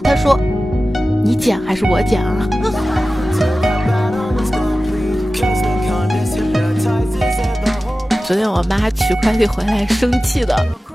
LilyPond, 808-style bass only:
\new Staff \with { instrumentName = "808-style bass" } { \clef bass \time 4/4 \key gis \minor \tempo 4 = 134 gis,,8 gis,,8 r8 gis,,8. gis,8. r4 | gis,,2 b,,8 gis,,8. gis,16 dis,8 | gis,,8 gis,8 r8 gis,,2~ gis,,8 | gis,,4~ gis,,16 gis,8~ gis,32 gis,,8~ gis,,32 gis,4 gis,,8 |
gis,,8 gis,,4. r4 gis,,8 gis,,8 | gis,,2 b,,8 gis,,16 gis,,16 gis,,8 dis,8 | }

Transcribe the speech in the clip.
他说：“你捡还是我捡啊？”昨天我妈取快递回来，生气的